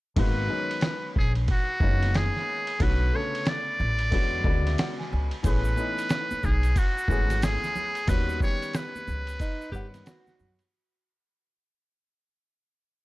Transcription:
0.16 0.45 G#1 loud
0.16 0.46 D#3 medium
0.16 0.46 G#3 medium
0.16 0.46 A#3 medium
0.16 0.47 B3 medium
0.16 0.47 F#4 medium
0.16 1.13 B4 medium
0.16 kick loud
0.16 ride medium
0.48 1.65 D#3 medium
0.48 1.65 F#3 soft
0.48 1.65 G#3 medium
0.48 1.66 B3 medium
0.48 1.66 C#4 medium
0.71 ride soft
0.81 snare loud
0.81 hi-hat pedal soft
0.81 ride medium
1.16 1.45 A#1 medium
1.16 1.33 G#4 medium
1.16 kick medium
1.35 ride soft
1.48 2.18 F#4 medium
1.48 kick medium
1.48 ride medium
1.80 2.27 F#1 medium
1.80 2.68 D#3 medium
1.80 2.69 G#3 medium
1.80 2.69 A#3 medium
1.80 2.70 B3 medium
1.80 2.70 C#4 medium
1.80 kick medium
2.03 snare soft
2.03 ride medium
2.14 2.84 G#4 medium
2.14 snare loud
2.14 hi-hat pedal soft
2.14 ride medium
2.36 snare soft
2.67 ride medium
2.78 3.09 B1 loud
2.78 3.09 D3 medium
2.78 3.09 A3 medium
2.78 3.10 B3 medium
2.78 3.10 C#4 medium
2.78 3.10 F#4 medium
2.78 kick loud
2.78 ride medium
2.83 3.17 B4 medium
3.12 4.13 C#3 medium
3.12 4.09 D3 medium
3.12 4.12 A3 medium
3.12 4.11 B3 medium
3.12 4.13 A4 medium
3.12 3.50 C#5 medium
3.35 ride medium
3.46 5.13 D5 loud
3.46 snare loud
3.46 hi-hat pedal soft
3.46 ride medium
3.80 4.08 A1 medium
3.99 ride medium
4.11 4.41 E2 medium
4.11 4.41 D3 medium
4.11 4.41 G#3 medium
4.11 4.42 B3 medium
4.11 4.42 C#4 medium
4.11 4.42 F#4 medium
4.11 kick medium
4.11 ride medium
4.43 4.73 D2 medium
4.43 5.33 C#3 medium
4.43 5.32 D3 medium
4.43 5.32 G#3 medium
4.43 5.33 B3 medium
4.43 5.34 F#4 medium
4.43 4.64 D5 medium
4.43 kick medium
4.66 4.78 E5 medium
4.66 snare soft
4.66 ride medium
4.78 4.98 F#5 medium
4.78 snare loud
4.78 hi-hat pedal soft
4.78 ride medium
4.99 5.11 G#5 medium
4.99 snare soft
5.12 5.30 C#2 medium
5.12 5.42 G#5 medium
5.31 ride medium
5.43 5.73 A1 loud
5.43 5.73 E3 medium
5.43 5.73 A3 medium
5.43 5.74 B3 medium
5.43 5.74 C#4 medium
5.43 5.74 G#4 medium
5.43 6.47 B4 medium
5.43 kick loud
5.43 ride medium
5.43 shaker medium
5.64 shaker soft
5.76 6.92 E3 medium
5.76 6.93 A3 medium
5.76 6.93 B3 medium
5.76 6.94 C#4 medium
5.76 6.94 D#4 medium
5.76 high conga soft
5.76 shaker soft
5.98 ride medium
5.98 shaker soft
6.09 snare loud
6.09 hi-hat pedal soft
6.09 ride medium
6.09 shaker medium
6.31 muted upright bass stroke soft
6.31 high conga medium
6.31 shaker soft
6.43 6.72 B1 medium
6.43 6.80 G#4 medium
6.43 kick medium
6.43 low conga medium
6.43 shaker soft
6.63 ride soft
6.63 shaker soft
6.76 7.45 F#4 medium
6.76 kick medium
6.76 ride medium
6.76 shaker medium
6.98 shaker soft
7.08 7.55 G#1 medium
7.08 7.96 E3 medium
7.08 7.97 A3 medium
7.08 7.97 B3 medium
7.08 7.98 C#4 medium
7.08 7.98 G#4 medium
7.08 kick loud
7.08 shaker soft
7.30 snare soft
7.30 ride medium
7.30 high conga medium
7.30 shaker soft
7.42 8.11 G#4 medium
7.42 snare loud
7.42 hi-hat pedal soft
7.42 ride medium
7.42 shaker medium
7.63 snare soft
7.63 shaker soft
7.76 low conga medium
7.76 shaker soft
7.95 ride medium
7.95 shaker soft
8.07 8.37 D#2 loud
8.07 8.37 D#3 medium
8.07 8.37 G3 medium
8.07 8.38 B3 medium
8.07 8.38 C#4 medium
8.07 8.39 F#4 medium
8.07 8.42 B4 medium
8.07 kick loud
8.07 ride medium
8.07 shaker medium
8.29 shaker soft
8.40 9.56 D#3 medium
8.40 9.57 G3 medium
8.40 9.57 B3 medium
8.40 9.57 C#4 medium
8.40 9.58 G4 medium
8.40 8.77 C#5 medium
8.40 kick loud
8.40 high conga soft
8.40 shaker soft
8.62 ride soft
8.62 shaker soft
8.73 10.40 B4 medium
8.73 snare loud
8.73 hi-hat pedal soft
8.73 ride medium
8.73 shaker medium
8.96 high conga medium
8.96 shaker soft
9.08 9.36 C#2 medium
9.08 low conga medium
9.08 shaker soft
9.27 ride soft
9.27 shaker soft
9.40 9.71 D#4 medium
9.40 kick medium
9.40 ride medium
9.40 shaker medium
9.61 shaker soft
9.72 10.01 G2 medium
9.72 10.60 D#3 medium
9.72 10.61 G3 medium
9.72 10.61 B3 medium
9.72 10.62 C#4 medium
9.72 9.87 G4 loud
9.72 10.62 F#5 medium
9.72 kick loud
9.72 shaker soft
9.94 snare soft
9.94 ride medium
9.94 high conga medium
9.94 shaker soft
10.06 10.68 F#4 medium
10.06 snare loud
10.06 hi-hat pedal soft
10.06 ride medium
10.06 high conga soft
10.06 shaker medium
10.27 snare soft
10.27 high conga medium
10.27 shaker soft
10.40 10.57 F#2 medium
10.40 low conga medium
10.40 shaker soft
10.59 ride medium
10.59 shaker soft

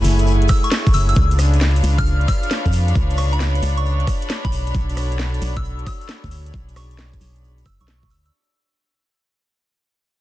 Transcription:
0.00 1.17 A3 medium
0.00 1.13 E4 medium
0.00 1.16 E4 medium
0.00 4.48 G#4 medium
0.00 1.12 A4 medium
0.00 1.12 C#5 medium
0.00 1.17 F#5 medium
0.00 2.23 G#5 medium
0.04 0.47 F#1 loud
0.04 open hi-hat loud
0.04 shaker loud
0.19 closed hi-hat medium
0.19 shaker soft
0.27 shaker medium
0.42 closed hi-hat soft
0.49 0.61 E6 medium
0.49 kick loud
0.49 cross-stick medium
0.49 open hi-hat loud
0.49 shaker loud
0.64 0.83 C#6 medium
0.64 closed hi-hat medium
0.64 shaker soft
0.72 snare loud
0.72 shaker medium
0.86 kick loud
0.86 closed hi-hat soft
0.86 shaker soft
0.93 1.14 F#1 medium
0.93 1.04 E6 medium
0.93 open hi-hat loud
0.93 shaker loud
1.09 1.14 E6 medium
1.09 closed hi-hat medium
1.09 shaker soft
1.16 1.82 C#2 loud
1.16 8.33 D4 loud
1.16 8.29 D4 medium
1.16 4.49 F4 medium
1.16 4.49 B4 loud
1.16 kick loud
1.16 shaker medium
1.31 8.33 C#5 medium
1.31 closed hi-hat medium
1.31 shaker soft
1.39 cross-stick medium
1.39 open hi-hat loud
1.39 shaker loud
1.48 8.33 B5 medium
1.54 4.52 F5 medium
1.54 closed hi-hat medium
1.54 shaker soft
1.61 snare loud
1.61 shaker medium
1.76 closed hi-hat medium
1.76 shaker soft
1.83 2.26 C#2 loud
1.83 open hi-hat loud
1.83 shaker medium
1.98 2.18 F6 medium
1.98 kick loud
1.98 closed hi-hat medium
1.98 shaker soft
2.06 shaker soft
2.21 closed hi-hat soft
2.28 2.49 F6 medium
2.28 kick loud
2.28 cross-stick medium
2.28 open hi-hat loud
2.28 shaker medium
2.43 closed hi-hat medium
2.43 shaker soft
2.50 snare loud
2.50 shaker medium
2.66 2.94 F2 loud
2.66 kick medium
2.66 closed hi-hat soft
2.66 shaker soft
2.72 open hi-hat loud
2.72 shaker loud
2.88 closed hi-hat medium
2.88 shaker soft
2.95 3.61 C#2 loud
2.95 kick loud
2.95 shaker medium
3.10 closed hi-hat medium
3.10 shaker soft
3.17 3.30 C#6 medium
3.17 cross-stick medium
3.17 open hi-hat loud
3.17 shaker medium
3.33 3.52 B5 medium
3.33 closed hi-hat medium
3.33 shaker soft
3.40 snare loud
3.40 shaker soft
3.55 closed hi-hat medium
3.55 shaker soft
3.62 4.05 C#2 loud
3.62 open hi-hat loud
3.62 shaker medium
3.77 3.97 C#6 medium
3.77 closed hi-hat medium
3.77 shaker soft
3.86 shaker soft
4.00 closed hi-hat soft
4.07 kick loud
4.07 cross-stick medium
4.07 open hi-hat loud
4.07 shaker medium
4.22 closed hi-hat medium
4.22 shaker soft
4.29 snare loud
4.29 shaker medium
4.45 4.73 B1 loud
4.45 4.58 B5 medium
4.45 kick loud
4.45 closed hi-hat soft
4.45 shaker soft
4.52 8.29 F#4 medium
4.52 6.30 A4 medium
4.52 8.29 C#5 medium
4.52 open hi-hat loud
4.52 shaker medium
4.67 closed hi-hat medium
4.67 shaker soft
4.75 5.40 B1 loud
4.75 kick loud
4.75 shaker medium
4.90 closed hi-hat medium
4.90 shaker soft
4.97 cross-stick medium
4.97 open hi-hat loud
4.97 shaker medium
5.12 closed hi-hat medium
5.12 shaker soft
5.19 snare loud
5.19 shaker soft
5.34 closed hi-hat medium
5.34 shaker soft
5.42 5.85 B1 loud
5.42 open hi-hat loud
5.42 shaker medium
5.57 5.76 E6 medium
5.57 kick loud
5.57 closed hi-hat medium
5.57 shaker soft
5.64 shaker soft
5.79 closed hi-hat soft
5.87 6.07 E6 medium
5.87 kick loud
5.87 cross-stick medium
5.87 open hi-hat loud
5.87 shaker medium
6.01 closed hi-hat medium
6.01 shaker soft
6.09 snare loud
6.09 shaker medium
6.24 6.52 D2 loud
6.24 kick medium
6.24 closed hi-hat soft
6.24 shaker soft
6.31 8.31 G#4 medium
6.31 open hi-hat loud
6.31 shaker medium
6.46 closed hi-hat medium
6.46 shaker soft
6.54 7.19 B1 loud
6.54 kick loud
6.54 shaker medium
6.69 closed hi-hat medium
6.69 shaker soft
6.76 6.88 C#6 medium
6.76 cross-stick medium
6.76 open hi-hat loud
6.76 shaker medium
6.91 closed hi-hat medium
6.91 shaker soft
6.99 snare loud
6.99 shaker soft
7.14 kick medium
7.14 closed hi-hat medium
7.14 shaker soft
7.21 7.64 B1 loud
7.21 open hi-hat loud
7.21 shaker loud
7.36 closed hi-hat medium
7.36 shaker soft
7.44 shaker soft
7.58 closed hi-hat soft
7.58 shaker soft
7.66 7.78 F#1 medium
7.66 7.78 E6 medium
7.66 kick loud
7.66 cross-stick medium
7.66 open hi-hat loud
7.66 shaker medium
7.81 8.12 B1 loud
7.81 8.00 C#6 medium
7.81 closed hi-hat medium
7.81 shaker soft
7.88 snare loud
7.88 shaker soft
8.03 kick loud
8.03 closed hi-hat soft
8.03 shaker soft
8.10 8.31 D2 medium
8.10 8.20 E6 medium
8.10 open hi-hat loud
8.10 shaker loud
8.25 8.30 E6 medium
8.25 closed hi-hat medium
8.25 shaker soft

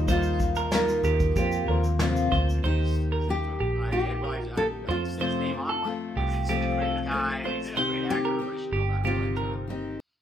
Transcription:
0.00 1.00 D#2 loud
0.00 0.78 G3 medium
0.00 0.11 D#4 loud
0.00 0.79 F4 medium
0.00 0.79 D#5 medium
0.08 0.70 D#3 medium
0.08 0.71 G3 medium
0.08 0.72 A#3 medium
0.08 0.72 D#4 medium
0.08 0.72 F4 loud
0.08 0.39 C5 loud
0.08 kick loud
0.08 shaker medium
0.23 shaker soft
0.40 kick medium
0.40 shaker medium
0.55 0.72 A#4 medium
0.55 shaker medium
0.71 1.04 D#3 medium
0.71 1.04 G3 medium
0.71 1.04 A#3 medium
0.71 1.04 D#4 medium
0.71 1.02 F4 loud
0.71 1.65 A#4 medium
0.71 snare loud
0.71 shaker medium
0.88 shaker medium
1.03 1.33 D#2 loud
1.03 1.35 A#3 soft
1.03 1.36 D#4 medium
1.03 1.36 F4 medium
1.03 1.35 G4 medium
1.03 shaker medium
1.20 kick medium
1.20 shaker soft
1.35 1.65 F2 medium
1.35 1.99 F3 medium
1.35 1.62 A#3 medium
1.35 2.00 A#3 medium
1.35 2.00 C4 medium
1.35 1.62 F4 medium
1.35 2.00 F4 medium
1.35 1.67 G4 medium
1.35 1.63 C5 medium
1.35 kick medium
1.35 shaker medium
1.52 shaker medium
1.68 2.28 D#2 medium
1.68 2.37 A#3 medium
1.68 2.38 F4 medium
1.68 1.83 A#4 medium
1.68 2.38 C5 medium
1.84 shaker soft
1.99 2.32 F2 medium
1.99 2.32 C3 medium
1.99 2.32 F3 medium
1.99 2.32 A#3 medium
1.99 2.31 C4 medium
1.99 2.30 F4 loud
1.99 snare loud
1.99 shaker medium
2.16 shaker soft
2.31 2.62 D2 medium
2.31 2.63 F3 soft
2.31 2.63 A#3 soft
2.31 2.64 C4 medium
2.31 2.64 F4 medium
2.31 2.47 C5 medium
2.31 kick medium
2.49 shaker soft
2.64 3.56 D#2 medium
2.64 3.26 D#3 medium
2.64 3.27 A#3 medium
2.64 3.28 D#4 medium
2.64 3.29 G4 medium
2.64 2.95 C5 medium
3.12 3.27 A#4 medium
3.27 3.90 D#3 soft
3.27 3.91 A#3 medium
3.27 3.92 D#4 medium
3.27 3.93 G4 soft
3.60 4.84 A#1 medium
3.60 3.91 G4 medium
3.92 4.54 D#3 medium
3.92 4.55 A#3 medium
3.92 4.56 D#4 medium
3.92 4.23 G4 medium
3.92 4.57 G4 medium
4.24 4.39 A#4 medium
4.43 4.57 F4 medium
4.55 4.88 D#3 medium
4.55 4.88 A#3 medium
4.55 4.88 D#4 medium
4.55 4.87 G4 medium
4.55 4.66 A4 loud
4.87 6.13 F2 medium
4.87 5.19 F3 soft
4.87 5.19 A3 soft
4.87 5.20 C4 soft
4.87 5.20 F4 medium
4.87 5.04 C5 medium
5.19 5.52 F2 medium
5.19 5.52 C3 medium
5.19 5.52 F3 medium
5.19 5.52 A3 medium
5.19 5.51 C4 medium
5.19 5.50 F4 medium
5.19 5.51 C5 medium
5.51 5.83 F3 soft
5.51 5.84 A3 soft
5.51 5.84 C4 soft
5.51 5.84 F4 soft
5.69 5.84 A4 medium
5.84 6.48 F3 medium
5.84 6.48 A3 medium
5.84 6.49 C4 medium
5.84 6.49 F4 medium
6.16 7.44 C2 medium
6.16 6.47 G4 medium
6.48 7.12 F2 medium
6.48 7.13 C3 medium
6.48 7.10 F3 medium
6.48 7.11 A3 medium
6.48 7.13 C4 medium
6.48 7.13 F4 medium
6.48 6.79 G4 medium
6.82 6.96 A4 medium
7.11 7.44 F3 medium
7.11 7.45 A3 medium
7.11 7.44 C4 medium
7.11 7.43 F4 medium
7.44 7.76 A#1 medium
7.44 7.76 F3 soft
7.44 7.76 A3 medium
7.44 7.76 C4 medium
7.44 7.76 F4 medium
7.44 7.60 C5 medium
7.75 8.69 C2 loud
7.75 8.40 C3 medium
7.75 8.38 D#3 medium
7.75 8.39 C4 medium
7.75 8.40 D#4 medium
7.75 8.40 G4 medium
7.75 8.07 C5 medium
8.10 9.08 G4 loud
8.25 8.40 A#4 medium
8.39 9.03 D#3 medium
8.39 9.03 C4 medium
8.39 9.04 D#4 medium
8.39 9.04 G4 medium
8.72 9.96 G1 medium
8.72 9.03 G4 medium
9.04 9.68 C3 medium
9.04 9.66 D#3 medium
9.04 9.68 C4 medium
9.04 9.69 D#4 medium
9.04 9.66 F4 medium
9.04 9.35 G4 medium
9.04 9.69 G4 medium
9.37 9.52 A#4 medium
9.68 10.00 D#3 medium
9.68 10.00 C4 soft
9.68 10.00 D#4 medium
9.68 9.98 G4 medium

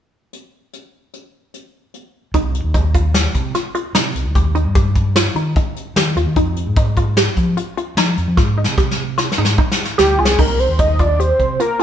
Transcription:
0.33 closed hi-hat soft
0.73 closed hi-hat soft
1.13 closed hi-hat soft
1.54 closed hi-hat soft
1.94 closed hi-hat soft
2.34 2.60 C2 medium
2.34 2.65 D#4 medium
2.34 kick medium
2.34 closed hi-hat medium
2.55 closed hi-hat medium
2.64 3.24 D#2 medium
2.74 2.90 D#4 medium
2.74 kick medium
2.74 closed hi-hat medium
2.95 3.10 F4 medium
2.95 kick medium
2.95 closed hi-hat medium
3.14 3.45 G4 medium
3.14 snare loud
3.14 closed hi-hat medium
3.34 3.52 C3 medium
3.34 kick medium
3.34 closed hi-hat medium
3.55 3.70 F4 medium
3.55 snare soft
3.55 closed hi-hat medium
3.75 3.90 F4 medium
3.75 closed hi-hat medium
3.95 4.12 C3 medium
3.95 4.26 D#4 medium
3.95 snare medium
3.95 closed hi-hat medium
4.15 4.24 C2 medium
4.15 closed hi-hat medium
4.25 4.34 D2 medium
4.35 4.61 D#2 medium
4.35 4.51 G4 medium
4.35 kick medium
4.35 closed hi-hat medium
4.55 4.71 D#4 medium
4.55 closed hi-hat medium
4.65 5.25 G2 medium
4.75 5.06 G4 medium
4.75 kick loud
4.75 closed hi-hat medium
4.95 kick medium
4.95 closed hi-hat medium
5.16 5.32 F4 medium
5.16 snare medium
5.16 closed hi-hat medium
5.35 5.53 D#3 medium
5.35 5.51 D#4 medium
5.35 closed hi-hat medium
5.56 5.87 D#4 medium
5.56 kick medium
5.56 closed hi-hat medium
5.76 closed hi-hat soft
5.96 6.13 D#3 medium
5.96 6.12 G4 medium
5.96 snare medium
5.96 closed hi-hat medium
6.16 6.25 D#2 medium
6.16 6.32 F4 medium
6.16 closed hi-hat medium
6.26 6.35 D#3 medium
6.36 6.62 F2 medium
6.36 6.67 D#4 medium
6.36 kick medium
6.36 closed hi-hat medium
6.56 closed hi-hat medium
6.66 7.26 G#2 medium
6.76 6.92 D#4 medium
6.76 kick loud
6.76 closed hi-hat medium
6.97 7.13 F4 medium
6.97 kick medium
6.97 closed hi-hat medium
7.17 7.48 G4 medium
7.17 snare medium
7.17 closed hi-hat medium
7.37 7.54 F3 medium
7.37 kick medium
7.37 closed hi-hat medium
7.57 7.73 F4 medium
7.57 closed hi-hat medium
7.77 7.93 F4 medium
7.77 closed hi-hat soft
7.97 8.14 F3 medium
7.97 8.28 D#4 medium
7.97 snare loud
7.97 closed hi-hat medium
8.17 8.26 F2 medium
8.17 closed hi-hat medium
8.28 8.36 F3 medium
8.37 8.63 G#2 medium
8.37 8.53 F4 medium
8.37 kick loud
8.37 snare soft
8.58 8.73 D#4 medium
8.64 9.28 C3 medium
8.64 snare medium
8.78 9.09 G4 medium
8.78 kick medium
8.78 snare soft
8.91 snare medium
9.18 9.33 F4 medium
9.18 snare medium
9.32 snare medium
9.38 9.55 G#2 medium
9.38 9.54 D#4 medium
9.45 snare medium
9.58 9.89 D#4 medium
9.58 kick medium
9.72 snare medium
9.85 snare medium
9.98 10.17 D2 medium
9.98 10.14 G4 medium
9.98 10.21 G4 medium
9.98 snare medium
10.19 10.37 C2 medium
10.19 10.34 F4 medium
10.19 10.41 G#4 medium
10.25 snare medium
10.39 10.65 C2 medium
10.39 10.70 D#4 medium
10.39 10.61 A#4 loud
10.39 kick medium
10.39 crash medium
10.59 10.81 C5 medium
10.59 closed hi-hat medium
10.69 11.29 D#2 medium
10.79 10.94 D#4 medium
10.79 11.01 D#5 medium
10.79 kick medium
10.79 closed hi-hat medium
10.99 11.15 F4 medium
10.99 11.21 D5 medium
10.99 kick medium
10.99 closed hi-hat medium
11.19 11.50 G4 medium
11.19 11.59 C5 medium
11.19 closed hi-hat medium
11.40 11.57 C3 medium
11.40 kick medium
11.40 closed hi-hat soft
11.60 11.75 F4 medium
11.60 11.82 A#4 medium
11.60 closed hi-hat medium
11.80 11.83 F4 medium

